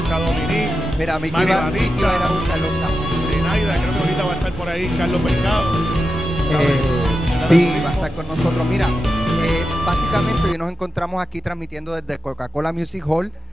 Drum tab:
HH |o-o-o-o-o-o-o-o-|o-o-o-o-o-o-o-o-|o-o-o-o-o-o-----|o-o-o-o-o-o-o-o-|
SD |----o----o-oo---|----o------oo---|----o----o--o-o-|----o-------o---|
T2 |----------------|----------------|-------------o--|----------------|
FT |----------------|----------------|---------------o|----------------|
BD |o-o-----o-------|o-o---o---o---o-|o-o-----o-------|o-o---o---o---o-|

HH |o-o-o-o-o-o-o-o-|o-o-o-o-o-o-o-o-|
SD |----o------oo---|----o----o-oo---|
T2 |----------------|----------------|
FT |----------------|----------------|
BD |o-o-----o-------|o-o---o---o---o-|